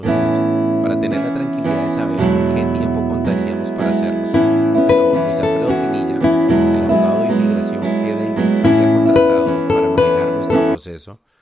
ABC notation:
X:1
M:4/4
L:1/16
Q:"Swing 16ths" 1/4=112
K:A
V:1 name="Nylon-string guitar"
z16 | z16 | E4 B4 A2 F4 E2- | E2 z12 z2 |
E4 B4 A2 B4 A2 |]
V:2 name="Steel-string acoustic guitar"
[A,,E,B,CE]8 [E,B,CE]4 [E,B,CE]4 | [E,,B,,F,G,B,E]8 [F,G,B,E]4 [F,G,B,E]4 | [A,,E,B,CE]3 [B,CE]3 [E,B,CE]4 [E,B,CE]4 [E,B,CE]2 | [E,,B,,F,G,B,E]3 [F,G,B,E]3 [F,G,B,E]4 [F,G,B,E]4 [F,G,B,E]2 |
[A,,E,B,CE]3 [B,CE]3 [E,B,CE]4 [E,B,CE]4 [E,B,CE]2 |]